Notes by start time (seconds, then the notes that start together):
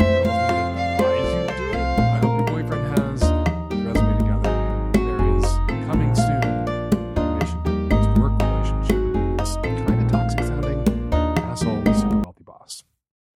Already playing: C5 E5
0.00 F2 E3 G3 C4 E4, high bongo, low bongo, high conga, claves
0.25 C5 F5, high bongo, high conga
0.49 C3 F3 A3 C4 F4, high bongo, high conga
0.74 D5 F5, high conga
0.98 F3 A3 C4 F4 A4 C5 D5, high bongo, high conga, claves
1.23 C2 F3 A3 C4 F4, high bongo, high conga
1.48 A4 C5, muted nylon-string guitar stroke, high bongo, high conga
1.72 C2 F3 A3 C4 F4 C5 F5, high bongo, high conga, claves
1.97 A#1 F3 A3 C4 F4, high bongo, low bongo, high conga
2.22 A#4, high bongo, high conga
2.39 low bongo
2.47 F3 A#3 D4 F4, high bongo, high conga, claves
2.72 D5, high conga
2.96 F3 A#3 D4 F4, high bongo, high conga
3.21 D#2 A#3 D4 D#4 F4, high bongo, high conga
3.46 muted nylon-string guitar stroke, high bongo, high conga, low conga, claves
3.70 G3 A#3 D#4 G4, high bongo, high conga
3.95 G#1 G3 A#3 D#4 G4, high bongo, low bongo, high conga, claves
4.20 high bongo, high conga
4.44 D#3 F#3 C4 D#4 G#4, high bongo, high conga
4.70 high conga
4.93 F#3 C4 D#4 F#4 G#4, high bongo, high conga, claves
5.18 F1 F#3 C4 D#4 G#4, high bongo, high conga
5.43 D#4, muted nylon-string guitar stroke, high bongo, high conga
5.68 A1 D#3 A3 C4 F4 A4, high bongo, high conga, claves
5.93 A#1 D#3 A3 C4 F4, high bongo, low bongo, high conga
6.18 F5, high bongo, high conga
6.42 F3 A#3 D4 F4, high bongo, high conga, claves
6.67 D5, high conga
6.91 F3 A#3 D4 F4, high bongo, high conga
7.16 D#2 A#3 D4 D#4 F4, high bongo, high conga
7.41 muted nylon-string guitar stroke, high bongo, high conga, low conga, claves
7.65 G3 A#3 D#4 G4, high bongo, high conga, low conga
7.90 G#1 G3 A#3 D#4 G4, high bongo, low bongo, high conga, claves
8.15 high bongo, high conga
8.39 D#3 F#3 C4 D#4 G#4, high bongo, high conga
8.65 high conga
8.89 F#3 C4 D#4 F#4 G#4, high bongo, high conga, claves
9.14 F1 F#3 C4 D#4 G#4, high bongo, high conga
9.39 D#4, muted nylon-string guitar stroke, high bongo, high conga
9.63 A1 D#3 A3 C4 F4 A4, high bongo, high conga, claves
9.88 A#1 D#3 A3 C4 F4, high bongo, low bongo, high conga
10.13 F5, high bongo, high conga
10.38 F3 A#3 D4 F4, high bongo, high conga, claves
10.63 D5, high conga
10.86 F3 A#3 D4 F4, high bongo, high conga
11.12 D#2 A#3 D4 D#4 F4, high bongo, high conga
11.37 muted nylon-string guitar stroke, high bongo, high conga, low conga, claves
11.61 G3 A#3 D#4 G4, high bongo, high conga, low conga
11.86 G#1 G3 A#3 D#4 G4, high bongo, low bongo, high conga, claves
12.11 high bongo, high conga